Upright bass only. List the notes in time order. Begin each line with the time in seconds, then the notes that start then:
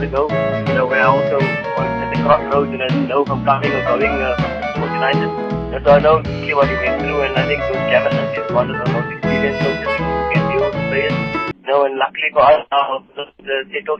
Already playing: B1
0.29 A1
1.03 E1
1.77 A#1
2.52 F#2
3.26 B1
4.01 C#2
4.38 D2
4.76 E2
5.51 B1
6.25 E2
6.63 D2
6.99 C#2
7.36 B1
7.74 A1
8.49 E1
9.24 E1
9.61 D2
9.98 C#2
10.36 B1
10.73 A1
11.48 E1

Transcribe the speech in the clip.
ago. Mm. You know, where I also was at the crossroads and I didn't know if I'm coming or going uh, from Supersport United. So I know what he went through, and I think Coach Gavin Hunt is one of the most experienced coaches who can deal with players. You know, and luckily for us now, uh, settled.